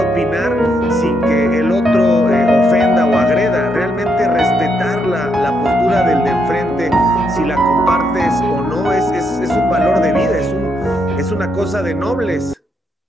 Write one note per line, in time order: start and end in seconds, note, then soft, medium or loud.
0.00 0.62 C#2 soft
0.00 0.62 G#2 soft
0.00 0.63 F3 soft
0.00 0.39 B3 soft
0.00 0.62 F4 soft
0.00 0.17 G#4 soft
0.00 0.43 C#5 medium
0.00 0.62 D#5 medium
0.00 0.62 F5 medium
0.00 0.62 F#5 medium
0.17 0.51 G#4 soft
0.39 0.60 B3 soft
0.43 0.60 B4 medium
0.58 1.83 D#2 soft
0.58 0.91 A#4 medium
0.82 1.16 F#3 soft
0.90 1.23 B4 medium
1.04 1.37 F#4 soft
1.23 1.58 A#3 soft
1.23 1.86 C#5 medium
1.45 1.79 F#4 soft
1.66 1.99 A#3 soft
1.85 2.21 A#2 soft
1.85 2.34 D#5 medium
2.07 2.42 F#3 soft
2.29 2.64 F#4 soft
2.33 2.50 F5 medium
2.48 2.85 A#3 soft
2.48 2.82 D#5 medium
2.72 3.06 F#4 soft
2.80 3.14 F#5 medium
2.93 3.15 A#3 soft
3.13 4.36 B1 soft
3.13 4.08 D#5 medium
3.35 3.69 F#3 soft
3.55 3.89 G#4 soft
3.76 4.10 F#4 soft
3.97 4.32 G#4 soft
4.06 4.39 F5 medium
4.19 4.53 B3 soft
4.39 5.62 B1 soft
4.39 5.35 F#5 medium
4.61 4.95 F#3 soft
4.83 5.17 G#4 soft
5.03 5.37 F#4 soft
5.24 5.58 G#4 soft
5.34 5.66 G#5 medium
5.46 5.67 B3 soft
5.66 6.90 B1 soft
5.66 5.98 F5 medium
5.88 6.21 F3 soft
5.96 6.29 F#5 medium
6.06 6.41 G#4 soft
6.27 6.63 F4 soft
6.27 6.93 G#5 medium
6.49 6.84 G#4 soft
6.70 6.93 C#4 soft
6.92 8.16 A#1 medium
6.92 7.57 A#5 medium
7.15 7.49 F#3 soft
7.36 7.70 F#4 soft
7.57 7.91 C#4 soft
7.57 7.89 B5 medium
7.78 8.12 F#4 soft
7.87 8.20 C#6 medium
7.99 8.21 C#4 soft
8.20 9.47 B1 soft
8.20 8.85 G#5 medium
8.42 8.77 G#3 soft
8.64 8.99 D#4 soft
8.85 9.20 G#4 soft
8.85 9.50 F#5 medium
9.07 9.42 D#4 soft
9.30 9.51 B3 soft
9.50 10.15 C2 soft
9.50 9.83 F5 medium
9.72 10.08 F#3 soft
9.81 10.16 D#5 medium
9.93 10.14 A3 soft
9.93 10.15 D#4 soft
10.15 10.86 C#2 soft
10.15 10.87 C#5 medium
10.39 10.78 C#3 soft
10.62 10.85 G#3 soft
10.62 10.86 F4 soft
10.81 12.23 F#2 soft
10.81 12.54 A#4 medium
11.11 11.50 F#3 soft
11.35 11.73 C#4 soft
11.59 11.97 F#4 soft
11.83 12.20 C#4 soft
12.06 12.44 F#4 soft
12.28 12.54 C#3 soft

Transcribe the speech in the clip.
opinar sin que el otro eh, ofenda o agreda. Realmente respetar la, la, postura del de enfrente, si la compartes o no, es, es, es un valor de vida, es, un, es una cosa de nobles.